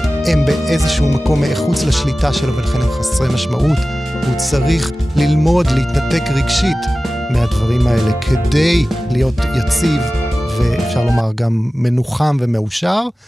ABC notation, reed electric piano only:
X:1
M:4/4
L:1/16
Q:"Swing" 1/4=128
K:Dphr
V:1 name="Reed electric piano"
[B,EGe] z [B,EGe] z [B,EGc]3 z [B,EGc] z [B,EGc]2 z [B,EGe]2 z | [A,Fd]2 z [A,FG]2 z [A,Fd] z [A,Fd]3 z [A,Fd]3 z | [A,Fc]2 z [A,Fc]2 z [A,Fc] z [A,FA]3 z [A,Fc]3 z | [B,Fd]2 z [B,Fd]2 z [B,Fd] z [B,Ff]3 z [B,Fd]3 z |
[A,Fc]2 z [A,Fc]2 z [A,Fc] z [A,FG]3 z [A,Fc]3 z | [A,Fd]2 z [A,Ff]2 z [A,Fc] z [A,EFc]3 z [A,FA]3 z |]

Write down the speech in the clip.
הם באיזשהו מקום מחוץ לשליטה שלו, ולכן הם חסרי משמעות, והוא צריך ללמוד להתנתק רגשית מהדברים האלה כדי להיות יציב, ואפשר לומר גם מנוחם ומאושר.